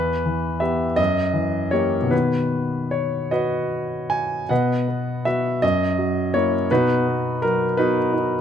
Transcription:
Already playing: E2 B4
0.26 E3
0.60 B3 G4 E5
0.96 F#2 D#5
1.33 E3
1.71 A#3 G4 C#5
2.02 B2
2.08 D#3 B3 F#4 B4
2.91 C#5
3.31 F#4 B4 D#5
4.10 G#5
4.49 B2 B4 D#5 F#5
4.88 B3
5.25 B3 F#4 E5
5.62 F#2 D#5
5.98 F#3
6.34 A#3 E4 C#5
6.71 B2 D#4 F#4 B4
7.07 B3
7.42 F#3 A#4
7.77 B3 D#4 F#4 B4
8.13 D#4

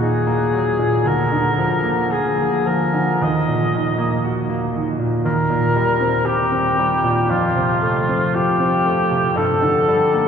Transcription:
Already playing: D#2 A#2 F#3 A#3
0.00 D#4 G#4
0.27 A#3
0.53 F#3
0.79 A#2
1.05 D2 A#4
1.32 D3
1.58 F3
1.83 A#3
2.10 F4 G#4
2.37 A#3
2.66 F3 A#4
2.94 D3
3.22 D#2 D#5
3.48 A#2
3.74 D#3
3.98 A#3
4.24 F#4
4.50 A#3
4.74 D#3
4.99 A#2
5.25 D#2 A#4
5.50 A#2
5.76 G3
6.00 C4
6.25 G4
6.52 C4
6.78 G3
7.04 A#2
7.29 F2 F4
7.56 C3
7.82 A3
8.09 C4
8.35 F4 G4
8.60 C4
8.85 A3
9.11 C3
9.36 G2 A4
9.62 D3
9.88 G3
10.14 A#3

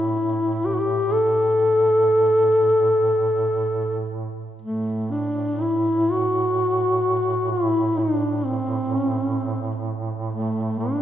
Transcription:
Already playing: A2 E4
0.65 G4
0.74 F#4
0.79 G4
1.13 A4
4.62 A2 A3
5.12 D4
5.61 E4
6.11 F#4
7.52 E4
7.99 D4
8.46 C4
8.96 C#4
9.09 C4
9.24 C#4
9.37 C4
10.33 A3
10.79 D4

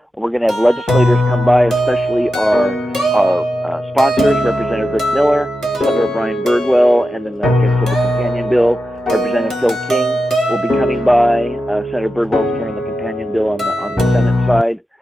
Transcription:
0.49 A#4
0.88 B1 B2 B3 F#4 B4 D#5
1.71 D#5
2.33 F#5
2.52 B3 F#4 A#4 D#5
2.95 D#5
3.98 D#5
4.17 C#2 C#3 C#4 E4 G#4 E5
4.99 E5
5.63 D#5
5.75 B4
5.80 C#4 E4 G#4 C#5 E5
6.46 C#5
7.43 B1 B2 B3 F#4 A#4 D#5
7.86 D#5
9.06 B3 F#4 A#4 D#5 F#5
9.50 F#5
9.69 F#5
9.90 D#5
10.31 E5
10.69 C#2 C#3 C#4 E4 G#4 E5
11.08 D#5
12.32 C#4 E4 G#4 F#5
13.59 E5
13.97 B1 B2 B3 F#4 A#4 D#5 F#5

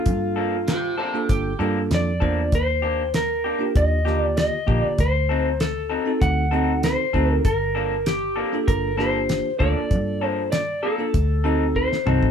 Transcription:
Already playing: A#3 D4 F4 A4
0.06 G2, kick, closed hi-hat
0.36 F3 A#3 D4 A4
0.68 G4 C5, snare, closed hi-hat
0.98 F3 A#3 D4 G4 A4 C5
1.14 A#3 D4 F4 A4
1.29 G1 G4, kick, closed hi-hat
1.59 G2 F3 A#3 D4 F4 A4
1.91 F2 D5, snare, closed hi-hat
2.20 E2 F3 A#3 D4 F4 A4 C5, kick
2.52 D#2 C5, kick, closed hi-hat
2.82 A#3 D4 G4
3.14 A#4, snare, closed hi-hat
3.44 A#3 D4 G4
3.59 A#3 D4 F4 G4
3.76 D#2 D#5, kick, closed hi-hat
4.05 D3 A#3 D4 F4 G4, snare
4.22 D5
4.37 D#5, snare, closed hi-hat
4.67 A#1 D3 A#3 D4 F4 G4, kick
4.83 D5, muted picked electric bass stroke
4.98 D2 C5, kick, closed hi-hat
5.29 F#3 C4 D#4 A4
5.60 A4, snare, closed hi-hat
5.90 F#3 C4 D#4 A4
6.06 C4 D#4 F#4 A4
6.22 D2 F#5, kick, closed hi-hat
6.51 F#3 C4 D#4 F#4 A4
6.83 C5, snare, closed hi-hat
7.13 D2 F#3 C4 D#4 F#4 A4, kick
7.32 A#4
7.45 G1 A#4, kick, closed hi-hat
7.75 F3 A#3 D4 A4
8.06 G4, snare, closed hi-hat
8.36 F3 A#3 D4 A4
8.53 A#3 D4 F4 A4
8.68 G1 A#4, kick, closed hi-hat
8.97 F3 A#3 D4 F4 G4 A4 C5, snare
9.29 snare, closed hi-hat
9.59 D2 F3 A#3 D4 F4 A4 D5, kick
9.91 G2, kick, closed hi-hat
10.21 F3 A#3 D4 A4
10.27 C5
10.52 D5, snare, closed hi-hat
10.83 F3 A#3 D4 A4
10.98 A#3 D4 F4 A4
11.14 D2, kick, closed hi-hat
11.44 F#3 C4 D#4 F#4 A4
11.76 C5, kick
11.93 snare
12.06 C2 F#3 C4 D#4 F#4 A4 C5, mid tom
12.23 A1, kick

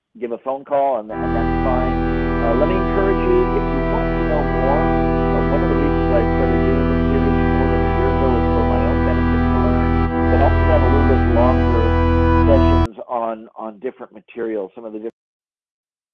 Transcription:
1.11 E1 E2 B3 E4 G4
10.09 E1 E2 B3 E4 G4
11.25 B4
12.45 E5

